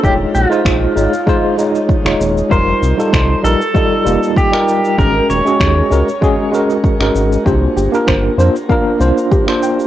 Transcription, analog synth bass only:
X:1
M:4/4
L:1/16
Q:"Swing 16ths" 1/4=97
K:Fm
V:1 name="Analog synth bass" clef=bass
E,,, z B,,, z B,,, z A,,, z6 E,,, E,,, z | F,,, z C,, z C,, z B,,, z3 F,,, z4 z | A,,, z E,,, z E,, z D,, z6 A,,, A,,, z | C,, z G,,, z G,,, z F,, z3 C,, z4 z |]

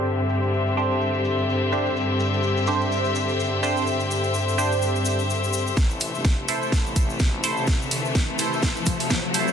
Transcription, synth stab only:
X:1
M:4/4
L:1/8
Q:"Swing 16ths" 1/4=126
K:Am
V:1 name="Synth stab"
z3 [DGc]4 [DGc] | z3 [DGc]4 [DGc] | z3 [DGc]3 z2 | z3 [EAc]4 [EAc] |
z3 [EAc]4 [EAc] |]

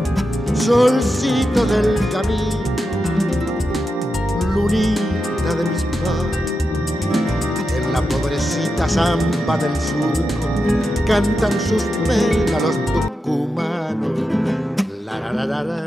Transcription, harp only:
X:1
M:4/4
L:1/8
Q:"Swing 16ths" 1/4=110
K:Bbmix
V:1 name="Harp"
A z F D z C z A | B z G F z D z B | G z F E z C z G | G z F E z D z F |
A z F D C z2 A | B z G F D z2 B |]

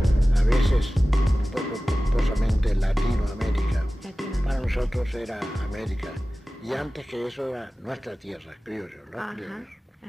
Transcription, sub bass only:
X:1
M:4/4
L:1/16
Q:"Swing 16ths" 1/4=98
K:Em
V:1 name="Sub bass" clef=bass
E,,,4- E,,, z G,,,3 z4 E,,,2 E,,, | D,,,4- D,,, z A,,,3 z3 F,,,2 D,,,2 | z16 | z16 |]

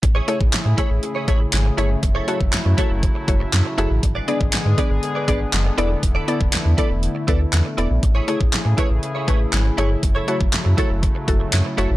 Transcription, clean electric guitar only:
X:1
M:4/4
L:1/16
Q:1/4=120
K:A
V:1 name="Clean electric guitar"
z [EGc] [EGc] z3 [EGc] z2 [EGc] [EGc] z3 [EGc] z | z [EAc] [EAc] z3 [EAc] z6 z [EAc] z | z [GBd] [GBd] z3 [GBd] z2 [GBd] [GBd] z3 [EAd] z | z [EAd] [EAd] z3 [EAd] z3 [EAd] z3 [EAd] z |
z [EGc] [EGc] z3 [EGc] z2 [EGc] [EGc] z3 [EGc] z | z [EAc] [EAc] z3 [EAc] z6 z [EAc] z |]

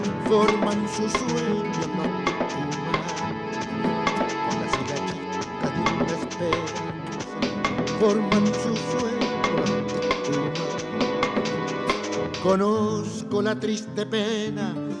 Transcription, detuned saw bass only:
X:1
M:4/4
L:1/8
Q:"Swing 16ths" 1/4=134
K:F#m
V:1 name="Detuned saw bass" clef=bass
F,,,4- F,,, F,,,3 | F,,,4- F,,, E,,,3 | F,,,4- F,,, F,,3 | F,,,4- F,,, z2 C,, |
G,,,4- G,,, G,,,3 | G,,,4- G,,, F,,,3 | G,,,4- G,,, G,,3 |]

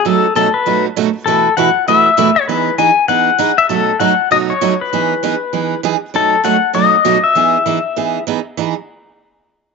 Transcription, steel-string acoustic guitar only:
X:1
M:4/4
L:1/8
Q:"Swing" 1/4=197
K:E
V:1 name="Steel-string acoustic guitar"
[B,,F,A,DF] z [B,,F,A,DF] z [B,,F,A,DF] z [B,,F,A,DF] z | [B,,E,A,EFB] z [B,,E,A,EFB] z [B,,E,A,EFB] z [B,,E,A,EFB] z | [E,B,DG] z [E,B,DG] z [E,B,DG] z [E,B,DG] z | [B,,F,A,DF] z [B,,F,A,DF] z [B,,F,A,DF] z [B,,F,A,DF] z |
[E,B,DG] z [E,B,DG] z [E,B,DG] z [E,B,DG] z | [B,,F,A,DF] z [B,,F,A,DF] z [B,,F,A,DF] z [B,,F,A,DF] z | [E,B,DG] z [E,B,DG] z [E,B,DG] z [E,B,DG] z | [E,B,DG] z6 z |]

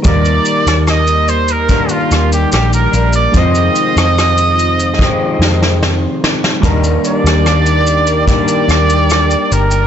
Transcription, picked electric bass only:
X:1
M:4/4
L:1/16
Q:1/4=73
K:Eb
V:1 name="Picked electric bass" clef=bass
E,,2 z E,,6 z E,,2 B,,,2 B,,,2 | F,,2 z F,,6 z F,,4 z2 | E,,2 z E,,6 z E,,4 G,,,2 |]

